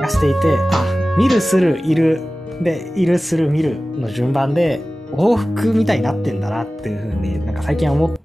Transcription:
Already playing: steel-string acoustic guitar C#3 D#3 G#3 D#4 G#4
0.01 accordion D#5
0.14 fingered electric bass F#2, steel-string acoustic guitar F#2, accordion C#5, kick, closed hi-hat
0.43 steel-string acoustic guitar F#3
0.72 steel-string acoustic guitar A#3, snare, closed hi-hat
1.01 steel-string acoustic guitar F#3
1.29 steel-string acoustic guitar A#3, snare, closed hi-hat
1.58 steel-string acoustic guitar C#4
1.87 steel-string acoustic guitar B2 D#3 A#3 D#4 F#4
2.17 steel-string acoustic guitar D#4
2.47 steel-string acoustic guitar A#3
2.77 steel-string acoustic guitar F#4
3.05 steel-string acoustic guitar D#4
3.33 steel-string acoustic guitar D#3
3.63 steel-string acoustic guitar B2
3.93 steel-string acoustic guitar D#4
4.22 steel-string acoustic guitar A#3
4.49 steel-string acoustic guitar F#4
4.80 steel-string acoustic guitar D#4
5.07 steel-string acoustic guitar D#3
5.36 steel-string acoustic guitar G#2, fingered electric bass G#2
5.65 steel-string acoustic guitar D#4
5.95 steel-string acoustic guitar B3
6.24 steel-string acoustic guitar F#4
6.54 steel-string acoustic guitar D#4
6.83 steel-string acoustic guitar D#3
7.11 fingered electric bass D#2, steel-string acoustic guitar G#2
7.40 steel-string acoustic guitar D#4
7.70 steel-string acoustic guitar B3
7.99 steel-string acoustic guitar F#4

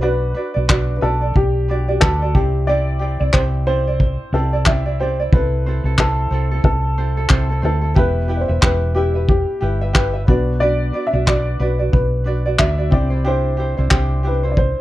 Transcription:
Already playing: fingered electric bass B1
0.01 ukulele D4 F#4 B4 D5, upright piano B4
0.34 ukulele D4 F#4 B4 D5
0.54 fingered electric bass B1, ukulele D4 F#4 D5
0.68 ukulele D4 F#4 B4 D5, kick, clap
0.97 upright piano B4
1.01 fingered electric bass B1, ukulele D4 F#4 B4 D5, upright piano A4
1.21 ukulele D4 D5
1.35 fingered electric bass B1, upright piano G4, kick
1.68 ukulele D4 F#4 B4 D5
1.88 ukulele D4 F#4 D5, upright piano G4
2.01 fingered electric bass D2, ukulele D4 F#4 B4 D5, upright piano A4, kick, clap
2.22 ukulele D4 F#4 D5
2.35 fingered electric bass C2, ukulele C4 E4 G4 D5, upright piano G4, kick
2.67 ukulele C4 E4 G4 D5, upright piano D5
2.99 ukulele C4 E4 G4 D5
3.20 fingered electric bass C2, ukulele C4 E4 D5
3.33 fingered electric bass C2, ukulele C4 E4 G4 D5, upright piano C5, kick, clap
3.67 ukulele C4 E4 G4 D5, upright piano C5
3.87 ukulele C4 E4 D5
4.00 kick
4.33 fingered electric bass C2, ukulele C4 E4 G4 D5, upright piano A4
4.53 ukulele C4 E4 D5
4.66 ukulele C4 E4 G4 D5, upright piano E5, kick, clap
4.86 ukulele C4 E4 D5
5.00 ukulele C4 E4 G4 D5, upright piano C5
5.20 ukulele C4 E4 D5
5.33 fingered electric bass C2, ukulele C4 E4 A4, upright piano B4, kick
5.66 ukulele C4 E4 A4 C5
5.84 fingered electric bass C2, ukulele C4 E4 A4
5.98 ukulele C4 E4 A4 C5, upright piano A4, kick, clap
6.31 fingered electric bass C2, ukulele C4 E4 A4 C5
6.51 ukulele C4 E4 A4
6.64 fingered electric bass C2, upright piano A4, kick
6.98 ukulele C4 E4 A4 C5
7.17 ukulele C4 E4 A4
7.29 fingered electric bass C2, ukulele C4 E4 A4 C5, kick, clap
7.50 ukulele C4 E4 A4
7.62 fingered electric bass D2, ukulele C4 E4 A4 C5, upright piano A4
7.81 ukulele C4 E4 A4
7.95 fingered electric bass E1, upright piano B3 E4 G4 B4 E5, ukulele E4 G4 B4 E5, kick
8.28 ukulele E4 G4 B4 E5
8.37 upright piano C5 D5
8.48 fingered electric bass E1, ukulele E4 B4 E5
8.61 fingered electric bass E1, ukulele E4 G4 B4 E5, upright piano B4, kick, clap
8.95 ukulele E4 G4 B4 E5, upright piano G4
9.14 ukulele E4 B4 E5
9.29 upright piano G4, kick
9.61 fingered electric bass G1, ukulele E4 G4 B4 E5
9.81 ukulele E4 B4 E5
9.93 ukulele E4 G4 B4 E5, upright piano B4, kick, clap
10.13 ukulele E4 B4 E5
10.27 fingered electric bass B1, upright piano B3 D4 F#4 B4 D5, ukulele D4 F#4 B4 D5, kick
10.60 ukulele D4 F#4 B4 D5, upright piano D5
10.93 ukulele D4 F#4 B4 D5
11.07 upright piano E5
11.13 fingered electric bass B1, ukulele D4 F#4 D5
11.26 ukulele D4 F#4 B4 D5, upright piano D5, kick, clap
11.60 fingered electric bass B1, ukulele D4 F#4 B4 D5, upright piano B4
11.79 ukulele D4 F#4 D5
11.93 fingered electric bass B1, upright piano B4, kick
12.24 ukulele D4 F#4 B4 D5
12.46 ukulele D4 F#4 D5
12.58 fingered electric bass D2, ukulele D4 F#4 B4 D5, upright piano E5, kick, clap
12.78 ukulele D4 F#4 D5
12.89 fingered electric bass C2, upright piano C4 E4 G4 D5, ukulele D4 E4 G4, kick
12.94 ukulele C5, upright piano D5
13.10 ukulele D4 E4 C5
13.24 ukulele D4 E4 G4 C5, upright piano C5
13.57 ukulele D4 E4 G4 C5
13.77 fingered electric bass C2, ukulele D4 E4 C5
13.90 fingered electric bass C2, ukulele D4 E4 G4 C5, kick, clap
14.23 ukulele D4 E4 G4 C5, upright piano B4
14.43 ukulele D4 E4 C5
14.51 upright piano D5
14.57 upright piano C5, kick

